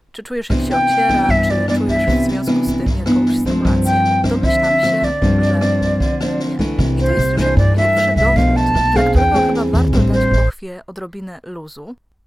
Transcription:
0.50 nylon-string guitar C3 E3 B3 D4, kick, cross-stick, snare
0.70 flute G5, snare
0.89 snare
1.09 nylon-string guitar E3 B3 D4, kick, cross-stick, snare
1.29 nylon-string guitar G2, flute E5, kick, snare
1.48 flute D5, snare
1.68 nylon-string guitar E3 B3 D4, flute D5, cross-stick, snare
1.88 flute E5, kick, snare
2.07 nylon-string guitar C3 E3 B3 D4, kick, snare
2.28 snare
2.47 nylon-string guitar E3 B3 D4, cross-stick, snare
2.67 kick, snare
2.86 nylon-string guitar G2, kick, snare
3.06 nylon-string guitar E3 B3 D4, cross-stick, snare
3.26 snare
3.45 nylon-string guitar F3 C4 D4, kick, snare
3.65 nylon-string guitar G2, kick, cross-stick, snare
3.85 flute G5, snare
4.04 snare
4.23 nylon-string guitar F3 C4 D4, kick, cross-stick, snare
4.43 nylon-string guitar D3, flute E5, kick, snare
4.63 snare
4.83 nylon-string guitar F3 C4 D4, cross-stick, snare
5.02 flute D5, kick, snare
5.21 nylon-string guitar G2 F3 C4 D4, kick, snare
5.42 snare
5.61 nylon-string guitar F3 C4 D4, cross-stick, snare
5.81 kick, snare
6.00 nylon-string guitar D3, kick, snare
6.20 nylon-string guitar F3 C4 D4, cross-stick, snare
6.39 snare
6.59 nylon-string guitar E3 A3 D4, kick, snare
6.78 upright bass C2, nylon-string guitar C3, kick, cross-stick, snare
6.98 flute C5, snare
7.17 upright bass C2, snare
7.37 nylon-string guitar E3 A3 D4, flute C5, kick, cross-stick, snare
7.57 nylon-string guitar G2, upright bass G2, flute D5, kick, snare
7.76 nylon-string guitar E3 A3 D4, flute E5, snare
7.97 cross-stick, snare
8.16 upright bass C2, flute E5, kick, snare
8.36 upright bass B1, nylon-string guitar B2 F3 A3 D4, flute F5, kick, snare
8.56 flute A5, snare
8.75 upright bass B1, cross-stick, snare
8.94 nylon-string guitar C4 D4 G#4, flute F5, kick, snare
9.14 upright bass E2, nylon-string guitar E3, flute G5, kick, snare
9.34 nylon-string guitar C4 D4 G#4, cross-stick, snare
9.54 snare
9.73 upright bass E2, kick, snare
9.93 upright bass A1, nylon-string guitar A2 G3 C4 D4, kick, cross-stick, snare
10.12 flute C5, snare
10.31 upright bass A1, snare

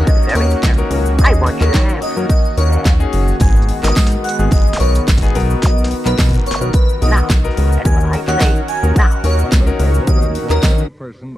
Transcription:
Already playing: analog synth pad D#3 A#3 C#4 F#4, grand piano C#4 D#4 F#4 A#4
0.07 digital synth lead D#5, kick, closed hi-hat, shaker
0.23 shaker
0.35 analog synth bass D#2, grand piano C#4 D#4 F#4 A#4, digital synth lead C#5, open hi-hat, shaker
0.50 shaker
0.63 analog synth bass C#2, kick, snare, clap, closed hi-hat, shaker
0.78 grand piano C#4 D#4 F#4 A#4, shaker
0.91 analog synth bass C#2, open hi-hat, shaker
1.06 shaker
1.19 analog synth bass D#2, grand piano C#4 D#4 F#4 G#4, digital synth lead D#5, kick, closed hi-hat, shaker
1.33 shaker
1.46 open hi-hat, shaker
1.61 analog synth bass D#2, grand piano C#4 D#4 F#4 A#4, digital synth lead C#5, clap, shaker
1.74 analog synth bass D#3, kick, snare, clap, closed hi-hat, shaker
1.89 shaker
2.02 digital synth lead D#5, open hi-hat, shaker
2.16 analog synth bass F#2, grand piano C#4 D#4 F#4 A#4, shaker
2.29 digital synth lead D#5, kick, closed hi-hat, shaker
2.45 shaker
2.57 analog synth bass D#2, grand piano C#4 D#4 F#4 A#4, digital synth lead C#5, open hi-hat, shaker
2.72 shaker
2.85 analog synth bass D#2, kick, snare, clap, closed hi-hat, shaker
3.00 grand piano C#4 D#4 F#4 G#4, shaker
3.13 analog synth bass F#1, open hi-hat, shaker
3.28 shaker
3.41 analog synth bass G#1, analog synth pad G#3 B3, grand piano B3 D#4 F#4 G#4, digital synth lead G#5, kick, closed hi-hat, shaker
3.56 shaker
3.69 open hi-hat, shaker
3.83 analog synth bass G#1, grand piano B3 D#4 F#4 A#4, digital synth lead D#5, clap, shaker
3.96 analog synth bass G#2, kick, snare, clap, closed hi-hat, tambourine, shaker
4.11 shaker
4.24 digital synth lead F#5, open hi-hat, shaker
4.39 analog synth bass G#1, grand piano B3 D#4 F#4 G#4, shaker
4.52 digital synth lead D#5, kick, closed hi-hat, shaker
4.67 shaker
4.79 analog synth bass B1, grand piano B3 D#4 F#4 A#4, digital synth lead C#5, open hi-hat, shaker
4.95 shaker
5.08 analog synth bass G#1, kick, snare, clap, closed hi-hat, tambourine, shaker
5.22 grand piano B3 D#4 F#4 G#4, shaker
5.35 analog synth bass B1, grand piano B3 D#4 F#4 A#4, analog synth pad A#4, open hi-hat, shaker
5.50 shaker
5.63 analog synth bass B1, digital synth lead D#5, kick, closed hi-hat, shaker
5.78 shaker
5.91 open hi-hat, shaker
6.05 analog synth bass B1, grand piano B3 D#4 F#4 A#4, digital synth lead B4, clap, shaker
6.18 analog synth bass B2, kick, snare, clap, closed hi-hat, tambourine, shaker
6.34 shaker
6.46 digital synth lead C#5, open hi-hat, shaker
6.61 analog synth bass B1, grand piano B3 D#4 F#4 A#4, shaker
6.74 digital synth lead B4, kick, closed hi-hat, shaker
6.89 shaker
7.02 analog synth bass B1, grand piano B3 D#4 F#4 A#4, digital synth lead D#5, open hi-hat, shaker
7.17 shaker
7.30 analog synth bass B1, kick, snare, clap, closed hi-hat, tambourine, shaker
7.44 grand piano B3 D#4 F#4 A#4, shaker
7.57 analog synth bass C#2, open hi-hat, shaker
7.72 shaker
7.85 analog synth bass D#2, grand piano C#4 D#4 F#4 A#4, analog synth pad C#4 F#4, digital synth lead G#5, kick, closed hi-hat, shaker
8.00 shaker
8.13 open hi-hat, shaker
8.27 analog synth bass D#2, grand piano C#4 D#4 F#4 C#5, digital synth lead F#5, clap, shaker
8.40 analog synth bass D#3, kick, snare, clap, closed hi-hat, tambourine, shaker
8.56 shaker
8.68 digital synth lead G#5, open hi-hat, shaker
8.83 analog synth bass D#2, grand piano C#4 D#4 F#4 A#4, shaker
8.96 digital synth lead F#5, kick, closed hi-hat, shaker
9.11 shaker
9.24 analog synth bass D#2, grand piano C#4 D#4 F#4 A#4, digital synth lead C#5, open hi-hat, shaker
9.39 shaker
9.52 analog synth bass C#2, kick, snare, clap, closed hi-hat, tambourine, shaker
9.66 grand piano C#4 D#4 F#4 A#4, shaker
9.80 analog synth bass C#2, open hi-hat, shaker
9.94 shaker
10.07 analog synth bass D#2, grand piano C#4 D#4 F#4 A#4, digital synth lead D#5, kick, closed hi-hat, shaker
10.22 shaker
10.35 open hi-hat, shaker
10.50 analog synth bass D#2, grand piano C#4 D#4 F#4 A#4, digital synth lead A#4, clap, shaker
10.63 analog synth bass D#3, kick, snare, clap, closed hi-hat, tambourine, shaker
10.78 shaker

